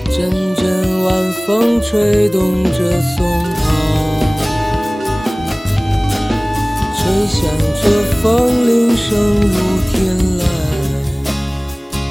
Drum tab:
HH |xxxxxxxxxxxxxx|xxxxxxxxxxxxxx|xxxxxxxxxxxxxx|
SD |--o---o---o---|--o---o---o-o-|--o---o---o--o|
BD |oo-oo---o--oo-|oo--o---o---o-|oo-oo---o--oo-|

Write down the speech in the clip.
阵阵晚风吹动着松涛，吹响着风铃声如天籁。